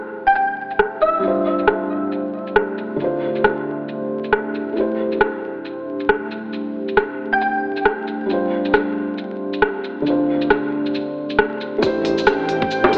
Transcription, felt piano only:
0.00 1.20 A3 medium
0.00 1.21 E4 medium
0.00 1.22 G4 medium
0.00 1.24 C5 medium
1.19 2.96 G3 medium
1.19 2.97 D4 medium
1.25 2.99 F4 medium
1.25 3.00 C5 medium
2.96 4.73 D3 medium
2.96 4.74 D4 medium
3.02 4.75 F4 medium
3.02 4.77 C5 medium
4.72 8.25 A3 medium
4.72 8.27 E4 medium
4.78 8.28 G4 medium
4.78 8.29 C5 medium
8.26 10.02 G3 medium
8.26 10.03 D4 medium
8.31 10.05 F4 medium
8.31 10.06 C5 medium
10.02 11.78 D3 medium
10.02 11.80 D4 medium
10.07 11.81 F4 medium
10.07 11.82 C5 medium
11.78 12.87 A3 medium
11.78 12.90 E4 medium
11.84 12.91 G4 medium
11.84 12.93 C5 medium
12.88 12.98 A3 loud
12.88 12.98 E4 medium
12.94 12.98 G4 medium

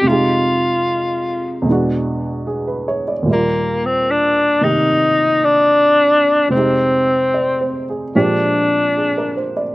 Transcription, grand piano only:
0.01 1.64 F2 soft
0.01 1.66 C3 soft
0.07 1.66 G#3 soft
0.07 1.68 D#4 soft
0.12 1.70 G4 soft
1.62 3.26 E2 soft
1.62 3.27 B2 soft
1.67 3.28 G#3 soft
1.67 3.30 D4 soft
1.72 3.31 F#4 medium
2.47 2.84 G#4 soft
2.67 3.02 B4 soft
2.88 3.13 C#5 soft
3.08 3.29 D5 soft
3.23 6.49 D#2 soft
3.23 6.51 A#2 soft
3.28 6.52 G3 soft
3.28 6.53 D5 soft
3.34 6.55 F4 soft
4.61 6.49 C3 soft
4.61 6.52 D#3 soft
4.61 6.52 A#3 soft
4.61 6.53 G4 soft
6.48 8.12 F2 soft
6.48 8.14 C3 soft
6.53 8.14 G#3 soft
6.53 8.17 D#4 soft
6.59 8.15 G4 soft
7.34 7.84 D5 soft
7.61 8.03 C5 soft
7.90 8.31 G#4 soft
8.15 9.74 A#2 soft
8.15 9.74 F3 soft
8.15 9.74 G#3 soft
8.15 9.74 C4 soft
8.15 9.74 D4 soft
8.15 9.74 G4 soft
8.97 9.35 G#4 soft
9.18 9.52 A#4 soft
9.37 9.62 C5 soft
9.57 9.74 D5 soft

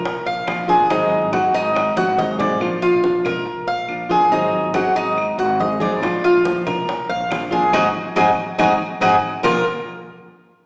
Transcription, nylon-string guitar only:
0.05 muted nylon-string guitar stroke medium
0.47 0.68 F3 medium
0.47 0.68 A#3 soft
0.47 0.68 D4 medium
0.47 0.67 F4 medium
0.68 0.90 A#3 medium
0.68 0.90 D4 medium
0.68 0.89 F4 medium
0.89 1.32 D#3 medium
0.89 1.30 F#3 medium
0.89 1.31 C4 medium
0.89 1.32 D#4 medium
0.89 1.33 G#4 medium
1.32 1.74 F#3 soft
1.32 1.74 C4 soft
1.32 1.75 D#4 medium
1.32 1.75 G#4 medium
1.75 muted nylon-string guitar stroke medium
2.17 2.38 F#3 soft
2.17 2.39 C4 soft
2.17 2.39 D#4 medium
2.17 2.38 G#4 soft
2.39 2.60 F#3 medium
2.39 2.60 C4 medium
2.39 2.60 D#4 medium
2.39 2.60 G#4 medium
2.60 3.02 F3 medium
2.60 3.03 A#3 medium
2.60 3.03 D4 medium
2.60 3.03 F4 medium
3.03 3.44 F3 medium
3.03 3.45 A#3 medium
3.03 3.45 D4 medium
3.03 3.46 F4 medium
3.46 muted nylon-string guitar stroke medium
3.88 4.09 F3 soft
3.88 4.09 A#3 medium
3.88 4.09 D4 medium
3.88 4.08 F4 soft
4.09 4.32 A#3 medium
4.09 4.31 D4 medium
4.09 4.30 F4 medium
4.31 4.73 D#3 medium
4.31 4.72 F#3 medium
4.31 4.73 C4 medium
4.31 4.74 D#4 medium
4.31 4.74 G#4 medium
4.73 5.16 F#3 soft
4.73 5.16 C4 medium
4.73 5.17 D#4 medium
4.73 5.17 G#4 medium
5.17 muted nylon-string guitar stroke medium
5.59 5.80 F#3 soft
5.59 5.80 C4 medium
5.59 5.80 D#4 soft
5.59 5.79 G#4 medium
5.80 6.01 F#3 medium
5.80 6.02 C4 medium
5.80 6.02 D#4 medium
5.80 6.01 G#4 medium
6.02 6.43 F3 medium
6.02 6.44 A#3 medium
6.02 6.45 D4 medium
6.02 6.45 F4 medium
6.44 6.87 F3 medium
6.44 6.87 A#3 medium
6.44 6.88 D4 medium
6.44 6.87 F4 medium
6.88 muted nylon-string guitar stroke medium
7.30 7.51 F3 soft
7.30 7.51 A#3 medium
7.30 7.51 D4 medium
7.30 7.50 F4 medium
7.51 7.73 A#3 medium
7.51 7.73 D4 medium
7.51 7.72 F4 medium
7.73 7.87 G#3 medium
7.73 7.87 C4 medium
7.73 7.87 D#4 medium
8.16 8.30 G#3 medium
8.16 8.30 C4 medium
8.16 8.30 D#4 medium
8.58 8.72 G#3 medium
8.58 8.72 C4 loud
8.58 8.72 D#4 loud
9.01 9.15 G#3 medium
9.01 9.15 C4 loud
9.01 9.15 D#4 medium
9.43 9.61 A#2 medium
9.43 9.61 F3 medium
9.43 9.61 A#3 medium
9.43 9.62 D4 medium
9.43 9.62 F4 medium

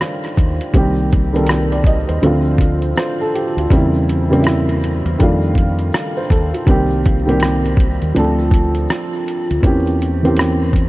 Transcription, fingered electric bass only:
0.38 0.58 D#2 medium
0.74 2.04 C2 loud
2.09 2.21 D#2 medium
2.23 2.92 D2 medium
3.57 3.69 D2 medium
3.71 5.01 E2 medium
5.06 5.18 E2 medium
5.21 5.90 F2 loud
6.31 6.51 D#2 medium
6.67 7.97 C2 loud
8.02 8.14 D#2 medium
8.16 8.86 D2 medium
9.51 9.63 D2 medium
9.64 10.88 E2 loud

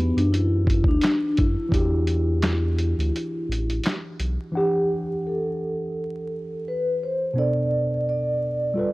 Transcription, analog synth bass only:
0.00 0.12 E2 loud
0.17 0.83 F#2 medium
0.85 0.99 D2 medium
1.39 1.56 F#2 medium
1.72 2.94 E2 loud
2.99 3.12 D2 medium
3.49 3.80 A1 loud
4.20 4.38 B1 medium

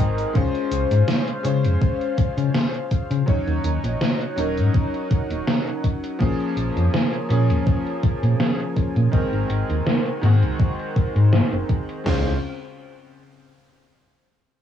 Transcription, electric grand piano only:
0.00 0.37 D#3 medium
0.00 0.33 G#3 medium
0.00 0.37 C4 medium
0.00 0.37 F#4 loud
0.00 0.37 G#4 medium
0.00 0.32 A#4 loud
0.33 1.40 G#3 medium
0.33 1.40 C#4 medium
0.33 1.41 F4 medium
0.33 1.41 C5 loud
1.43 3.23 G#3 medium
1.43 3.24 C#4 medium
1.43 3.24 F4 medium
1.43 3.25 C5 loud
3.26 4.33 F#3 medium
3.26 4.33 C#4 medium
3.26 4.34 D#4 medium
3.26 4.34 C#5 medium
4.36 6.16 F#3 medium
4.36 6.16 C#4 medium
4.36 6.17 D#4 medium
4.36 6.17 A#4 loud
6.19 7.25 F3 loud
6.19 7.26 A#3 medium
6.19 7.26 C#4 medium
6.19 7.27 G#4 loud
7.29 9.08 F3 medium
7.29 9.09 A#3 medium
7.29 9.09 C#4 medium
7.29 9.10 G#4 loud
9.12 10.18 D#3 medium
9.12 10.19 G#3 medium
9.12 10.19 C4 medium
9.12 10.20 A#4 medium
10.21 12.01 D#3 medium
10.21 12.02 G#3 medium
10.21 12.02 C4 medium
10.21 12.03 F#4 loud
12.04 12.33 G#3 medium
12.04 12.33 C#4 medium
12.04 12.34 F4 medium
12.08 12.35 C5 medium

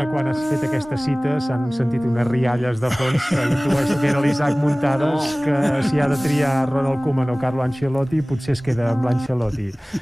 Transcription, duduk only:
0.00 0.86 D#4 medium
0.84 1.68 C4 medium
1.66 2.88 A#3 medium
3.27 4.95 D4 loud
4.94 5.38 D#4 medium
5.37 5.82 D4 loud
5.80 7.96 C4 medium
8.85 9.26 C4 medium

